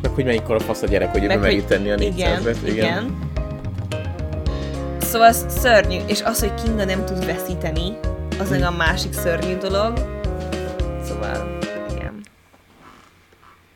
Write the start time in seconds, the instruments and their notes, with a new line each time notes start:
Already playing: tonewheel organ F3
0.04 fingered electric bass F1, tonewheel organ A3 D#4, upright piano D#4 F4 A4, kick, closed hi-hat
0.20 tenor saxophone D#4
0.32 closed hi-hat
0.48 tenor saxophone C4
0.59 upright piano D#4 F4 A4, clean electric guitar F4 A4 D#5, finger snap, snare, closed hi-hat
0.74 closed hi-hat
0.87 fingered electric bass F#1, tenor saxophone D#4, kick, closed hi-hat
1.02 fingered electric bass F1, upright piano D#4 F4 A4, tenor saxophone F4
1.14 fingered electric bass G#1, upright piano G#2, tonewheel organ G#3 C4 D#4, kick, closed hi-hat
1.29 fingered electric bass G#1
1.43 fingered electric bass C2, upright piano C4 D#4 G#4, tenor saxophone D#4, kick, closed hi-hat
1.57 fingered electric bass A#1, tenor saxophone C4, snare
1.71 tenor saxophone D#4, clean electric guitar G#4 C5 D#5, finger snap, snare, closed hi-hat
1.84 fingered electric bass G#1, upright piano C4 D#4 F#4
1.98 fingered electric bass A1, kick, closed hi-hat
2.12 closed hi-hat
2.25 fingered electric bass G#1, upright piano G#2 C4 D#4 G#4 B4, tonewheel organ G#3 C4 D#4, kick, snare, crash
2.33 upright piano C5
2.41 snare
2.55 snare
2.69 snare
2.80 fingered electric bass G#2, upright piano C4 D#4 G#4 C5, clean electric guitar G#4 C5 D#5, finger snap, high tom
2.95 high tom
3.08 fingered electric bass D#2, high tom
3.23 mid tom
3.36 upright piano C4 D#4 G#4 D#5, kick, mid tom
3.51 mid tom
3.64 fingered electric bass F#2, mid tom
3.78 mid tom
3.91 tenor saxophone D#3, clean electric guitar G#4 C5 D#5, upright piano A#5, finger snap, mid tom
4.05 upright piano C5 G#5, floor tom
4.13 tenor saxophone F3
4.19 fingered electric bass D2, tenor saxophone D#3, floor tom
4.33 upright piano F#4 D#5, floor tom
4.46 fingered electric bass C#2, upright piano C#3 C#4 F4 G#4 C5, kick, crash
4.61 snare
4.73 tenor saxophone F3, upright piano C#4 F4 G#4 C5, closed hi-hat
5.02 clean electric guitar G#4 C5 F5, finger snap, snare, closed hi-hat
5.15 upright piano C#4 F4 G#4 C#5
5.29 fingered electric bass D#2, closed hi-hat
5.43 fingered electric bass C#2
5.56 tenor saxophone G#3, upright piano C#4 F4 G#4 C5, kick, closed hi-hat
5.84 fingered electric bass F2, upright piano C#4 F4 G#4 C#5, kick, closed hi-hat
5.99 snare
6.11 clean electric guitar G#4 C5 F5, finger snap, snare, closed hi-hat
6.25 upright piano C#4 F4 G#4 C5, muted fingered electric bass stroke, snare
6.39 fingered electric bass C#2, tenor saxophone A#3, kick, closed hi-hat
6.66 fingered electric bass C#2, upright piano C#3 D#4 F#4 A#4 C#5, tenor saxophone G#3, kick, closed hi-hat
6.94 tenor saxophone F#3, upright piano D#4 F#4 A#4 C#5, closed hi-hat
7.21 clean electric guitar F#4 C#5 D#5, finger snap, snare, closed hi-hat
7.35 upright piano D#4 F#4 A#4 C#5
7.49 fingered electric bass D#2, closed hi-hat
7.53 tenor saxophone D#3
7.64 fingered electric bass C#2
7.76 upright piano D#4 F#4 A#4 D#5, kick, closed hi-hat
8.03 fingered electric bass F2, upright piano D#4 F#4 A#4 C#5, kick, closed hi-hat
8.18 fingered electric bass D#2
8.32 clean electric guitar F#4 C#5 D#5, finger snap, snare, closed hi-hat
8.44 upright piano D#4 F#4 A#4 C#5, snare
8.59 fingered electric bass D2, kick, closed hi-hat
8.86 fingered electric bass C#2, upright piano C#3 D#4 F#4 G#4 C5, tenor saxophone F#3, kick, closed hi-hat
9.02 snare
9.13 upright piano D#4 F#4 G#4 C5, closed hi-hat
9.18 tenor saxophone G#3
9.42 clean electric guitar F#4 C5 D#5, finger snap, snare, closed hi-hat
9.55 upright piano D#4 F#4 G#4 C5
9.69 fingered electric bass D#2, tenor saxophone A#3, closed hi-hat
9.83 fingered electric bass C2
9.96 tenor saxophone G#3, upright piano D#4 F#4 G#4 D#5, kick, closed hi-hat
10.24 fingered electric bass D#2, tenor saxophone F#3, upright piano D#4 F#4 G#4 C5, kick, closed hi-hat
10.39 snare
10.52 clean electric guitar F#4 C5 D#5, finger snap, snare, closed hi-hat
10.65 upright piano D#4 F#4 G#4 C5, snare
10.79 fingered electric bass C#2, upright piano C#3 D#4 F4 G#4 C5, tenor saxophone F3, kick, closed hi-hat
11.07 closed hi-hat
11.22 snare
11.33 upright piano D#4 F4 G#4 C5, closed hi-hat
11.62 tenor saxophone G#3, clean electric guitar G#4 C5 D#5, finger snap, snare, closed hi-hat
11.75 upright piano D#4 F4 G#4 C5
11.89 fingered electric bass C2, tenor saxophone F3, closed hi-hat
12.03 fingered electric bass C#2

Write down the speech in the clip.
Meg hogy mennyikor a fasz a gyerek, hogy hogy- meri tenni a 400 igen, igen. Igen. Szóval ez szörnyű, és az, hogy Kinga nem tud veszíteni, az Hm. meg a másik szörnyű dolog. Szóval, igen.